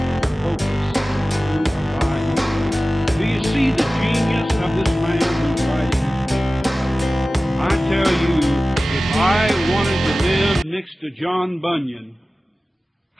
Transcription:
0.00 0.17 F1 medium
0.00 0.24 A3 medium
0.00 0.23 C4 medium
0.00 0.24 F4 medium
0.23 0.53 G1 medium
0.23 2.01 G2 medium
0.23 kick loud
0.23 closed hi-hat medium
0.59 0.89 G1 medium
0.59 1.66 G3 medium
0.59 closed hi-hat medium
0.94 1.54 G1 medium
0.94 3.79 E3 medium
0.94 snare loud
0.94 closed hi-hat medium
1.30 2.72 B3 medium
1.30 closed hi-hat medium
1.65 1.95 G1 medium
1.65 2.36 G3 medium
1.65 kick loud
1.65 closed hi-hat medium
2.01 2.31 G1 medium
2.01 4.87 E4 medium
2.01 kick medium
2.01 closed hi-hat soft
2.36 2.66 G1 medium
2.36 3.08 G3 medium
2.36 snare loud
2.36 closed hi-hat medium
2.72 3.02 G1 medium
2.72 3.08 B3 medium
2.72 closed hi-hat medium
3.08 3.37 A1 medium
3.08 4.86 A2 medium
3.08 kick loud
3.08 closed hi-hat medium
3.44 3.73 A1 medium
3.44 4.50 A3 medium
3.44 closed hi-hat medium
3.78 4.38 A1 medium
3.78 5.57 E3 medium
3.78 snare loud
3.78 closed hi-hat medium
4.14 5.58 C4 medium
4.14 closed hi-hat medium
4.49 4.80 A1 medium
4.49 5.22 A3 medium
4.49 kick loud
4.49 closed hi-hat medium
4.85 5.16 A1 medium
4.85 5.93 E4 medium
4.85 kick medium
4.85 closed hi-hat medium
5.20 5.52 A1 medium
5.20 5.93 A3 medium
5.20 snare loud
5.20 closed hi-hat medium
5.57 5.87 B1 medium
5.57 7.01 C4 medium
5.57 closed hi-hat medium
5.92 6.22 C2 medium
5.92 kick loud
5.92 closed hi-hat medium
6.28 6.58 C2 medium
6.28 7.35 G3 medium
6.28 closed hi-hat medium
6.64 7.23 C2 medium
6.64 8.43 E3 medium
6.64 snare loud
6.64 closed hi-hat medium
6.99 8.42 C4 medium
6.99 closed hi-hat medium
7.34 7.65 C2 medium
7.34 8.06 G3 medium
7.34 kick loud
7.34 closed hi-hat medium
7.70 8.00 C2 medium
7.70 8.78 E4 medium
7.70 kick medium
7.70 closed hi-hat medium
8.05 8.36 C2 medium
8.05 snare loud
8.05 closed hi-hat medium
8.41 8.72 C2 medium
8.41 8.78 C4 medium
8.41 closed hi-hat medium
8.77 9.07 F1 medium
8.77 9.11 F2 medium
8.77 10.56 F2 medium
8.77 9.12 C3 medium
8.77 9.12 F3 medium
8.77 9.13 A3 medium
8.77 9.14 C4 medium
8.77 kick loud
8.77 closed hi-hat medium
9.12 9.42 F1 medium
9.12 9.46 F2 medium
9.12 9.47 C3 medium
9.12 9.48 F3 medium
9.12 10.19 A3 medium
9.12 9.48 A3 medium
9.12 9.49 C4 medium
9.12 closed hi-hat medium
9.47 10.08 F1 medium
9.47 9.82 F2 medium
9.47 9.83 C3 medium
9.47 9.83 F3 medium
9.47 10.62 F3 medium
9.47 9.84 A3 medium
9.47 9.84 C4 medium
9.47 snare loud
9.47 closed hi-hat medium
9.83 10.17 F2 medium
9.83 10.18 C3 medium
9.83 10.19 F3 medium
9.83 10.20 A3 medium
9.83 10.62 C4 medium
9.83 10.20 C4 medium
9.83 closed hi-hat medium
10.04 snare soft
10.19 10.50 F1 medium
10.19 10.53 F2 medium
10.19 10.53 C3 medium
10.19 10.54 F3 medium
10.19 10.62 A3 medium
10.19 10.54 A3 medium
10.19 10.55 C4 medium
10.19 kick loud
10.19 closed hi-hat medium
10.54 10.62 F1 medium
10.54 10.62 F2 medium
10.54 10.62 C3 medium
10.54 10.62 F3 medium
10.54 10.62 A3 medium
10.54 10.62 C4 medium
10.54 10.62 F4 medium
10.54 kick medium
10.54 closed hi-hat medium

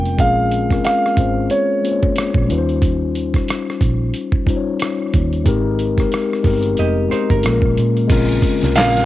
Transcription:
0.00 0.16 F1 medium
0.00 0.17 G#3 medium
0.00 0.18 C4 medium
0.00 0.19 C#4 medium
0.00 0.20 F4 medium
0.00 0.73 A#4 medium
0.00 0.15 G5 medium
0.05 closed hi-hat soft
0.17 0.78 A#1 medium
0.17 0.63 G#3 medium
0.17 0.63 C4 medium
0.17 0.64 C#4 medium
0.17 0.64 F4 medium
0.17 0.83 F5 medium
0.17 kick loud
0.17 closed hi-hat medium
0.21 0.65 G#4 medium
0.51 closed hi-hat medium
0.68 1.11 G#3 medium
0.68 1.12 C4 medium
0.68 1.12 C#4 medium
0.68 1.13 F4 medium
0.68 kick medium
0.68 closed hi-hat soft
0.72 1.13 A#4 medium
0.72 cross-stick soft
0.84 1.46 F5 medium
0.84 cross-stick medium
0.84 closed hi-hat medium
1.06 cross-stick soft
1.15 1.47 G#1 medium
1.15 1.75 G#3 medium
1.15 1.76 C4 medium
1.15 1.77 C#4 medium
1.15 1.77 F4 medium
1.15 kick medium
1.15 closed hi-hat medium
1.20 1.78 C5 medium
1.50 2.45 C#5 medium
1.50 closed hi-hat medium
1.82 2.48 G#3 medium
1.82 2.49 A#3 medium
1.82 2.47 C#4 medium
1.82 2.50 F4 medium
1.82 closed hi-hat medium
1.86 1.92 C5 medium
1.93 2.54 C#5 medium
2.03 kick medium
2.16 cross-stick loud
2.16 closed hi-hat medium
2.34 2.48 A#1 medium
2.34 kick medium
2.48 3.39 D#2 medium
2.48 3.67 G3 medium
2.48 3.67 C#4 medium
2.48 3.68 D#4 medium
2.48 3.69 F4 medium
2.48 closed hi-hat medium
2.52 2.58 B4 medium
2.58 3.72 C5 medium
2.69 closed hi-hat soft
2.82 kick loud
2.82 closed hi-hat medium
3.16 closed hi-hat soft
3.34 kick medium
3.34 cross-stick soft
3.34 closed hi-hat soft
3.48 cross-stick medium
3.48 closed hi-hat medium
3.70 cross-stick soft
3.81 4.11 A#1 medium
3.81 kick medium
3.81 closed hi-hat medium
4.14 closed hi-hat medium
4.32 kick medium
4.45 5.35 G3 medium
4.45 5.35 C#4 medium
4.45 5.36 D#4 medium
4.45 5.37 F4 medium
4.45 kick medium
4.45 closed hi-hat medium
4.50 4.56 C5 medium
4.56 5.40 C#5 medium
4.79 cross-stick medium
4.79 closed hi-hat medium
5.13 5.43 D#2 medium
5.13 kick medium
5.13 closed hi-hat medium
5.33 closed hi-hat soft
5.44 6.05 G#1 medium
5.44 5.90 G#3 loud
5.44 5.91 C4 medium
5.44 5.91 D#4 medium
5.44 5.92 G4 medium
5.44 kick loud
5.44 closed hi-hat medium
5.48 5.92 A#4 loud
5.79 closed hi-hat medium
5.96 6.39 G#3 medium
5.96 6.39 C4 medium
5.96 6.40 D#4 medium
5.96 6.40 G4 medium
5.96 kick medium
5.96 closed hi-hat soft
6.00 6.41 A#4 medium
6.00 cross-stick soft
6.12 cross-stick medium
6.12 closed hi-hat medium
6.33 cross-stick soft
6.43 6.75 G1 medium
6.43 7.03 G#3 medium
6.43 6.52 B3 medium
6.43 7.04 D#4 medium
6.43 7.05 G4 medium
6.43 kick medium
6.43 open hi-hat soft
6.47 7.07 C4 medium
6.47 7.05 A#4 medium
6.63 closed hi-hat soft
6.77 7.08 F1 medium
6.77 7.10 G4 medium
6.77 7.10 D#5 medium
6.77 closed hi-hat medium
7.09 7.40 G#3 medium
7.09 7.43 C4 medium
7.09 7.44 D#4 medium
7.09 7.29 D#4 medium
7.09 7.44 G4 medium
7.09 7.29 C5 medium
7.09 closed hi-hat medium
7.13 7.45 A#4 medium
7.30 7.43 G1 medium
7.30 7.61 A#4 medium
7.30 kick medium
7.30 closed hi-hat soft
7.42 7.62 A#1 medium
7.42 8.02 G#3 medium
7.42 8.03 A#3 medium
7.42 8.03 C#4 medium
7.42 8.04 F4 medium
7.42 closed hi-hat medium
7.46 7.52 A4 medium
7.46 cross-stick medium
7.53 8.07 A#4 loud
7.62 7.75 A#1 medium
7.62 kick medium
7.77 8.07 A#2 medium
7.77 closed hi-hat medium
7.96 closed hi-hat soft
8.07 8.40 A#1 medium
8.07 9.05 C#3 medium
8.07 8.54 G#3 loud
8.07 9.05 G#3 medium
8.07 9.05 A#3 medium
8.07 8.54 C4 loud
8.07 8.55 C#4 loud
8.07 8.55 F4 loud
8.07 kick loud
8.07 closed hi-hat medium
8.07 crash loud
8.07 maracas medium
8.12 8.56 A#4 loud
8.30 maracas soft
8.42 kick medium
8.42 closed hi-hat medium
8.42 maracas medium
8.59 8.77 C2 medium
8.59 9.02 G#3 medium
8.59 9.03 C4 medium
8.59 9.03 C#4 medium
8.59 9.04 F4 medium
8.59 closed hi-hat soft
8.59 maracas soft
8.63 9.04 A#4 medium
8.63 snare soft
8.75 9.05 A#1 loud
8.75 9.05 F5 loud
8.75 finger snap medium
8.75 snare loud
8.75 clap medium
8.75 closed hi-hat medium
8.75 maracas medium
8.94 snare soft
8.94 maracas soft

